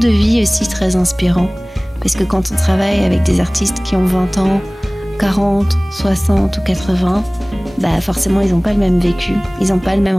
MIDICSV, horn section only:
0, 0, Header, 1, 2, 480
1, 0, Start_track
1, 0, Tempo, 768246
1, 1579, Time_signature, 4, 2, 24, 8
1, 6290, End_track
2, 0, Start_track
2, 0, Title_t, "Horn section"
2, 0, Program_c, 0, 61
2, 1575, Note_on_c, 0, 55, 99
2, 1576, Note_on_c, 0, 63, 107
2, 1577, Note_on_c, 0, 46, 100
2, 1917, Note_off_c, 0, 55, 0
2, 1917, Note_off_c, 0, 63, 0
2, 1918, Note_off_c, 0, 46, 0
2, 1941, Note_on_c, 0, 61, 78
2, 1941, Note_on_c, 0, 67, 82
2, 1942, Note_on_c, 0, 51, 74
2, 2036, Note_off_c, 0, 51, 0
2, 2036, Note_off_c, 0, 61, 0
2, 2036, Note_off_c, 0, 67, 0
2, 2060, Note_on_c, 0, 61, 77
2, 2061, Note_on_c, 0, 53, 78
2, 2061, Note_on_c, 0, 65, 93
2, 2251, Note_off_c, 0, 61, 0
2, 2252, Note_off_c, 0, 53, 0
2, 2252, Note_off_c, 0, 65, 0
2, 2298, Note_on_c, 0, 51, 89
2, 2300, Note_on_c, 0, 60, 86
2, 2300, Note_on_c, 0, 67, 87
2, 2753, Note_off_c, 0, 51, 0
2, 2754, Note_off_c, 0, 60, 0
2, 2754, Note_off_c, 0, 67, 0
2, 2779, Note_on_c, 0, 63, 86
2, 2780, Note_on_c, 0, 48, 78
2, 2780, Note_on_c, 0, 56, 73
2, 2876, Note_off_c, 0, 56, 0
2, 2876, Note_off_c, 0, 63, 0
2, 2877, Note_off_c, 0, 48, 0
2, 6290, End_track
0, 0, End_of_file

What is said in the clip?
de vie aussi très inspirants. Parce que quand on travaille avec des artistes qui ont 20 ans, 40, 60 ou 80, bah forcément ils n'ont pas le même vécu, ils n'ont pas le même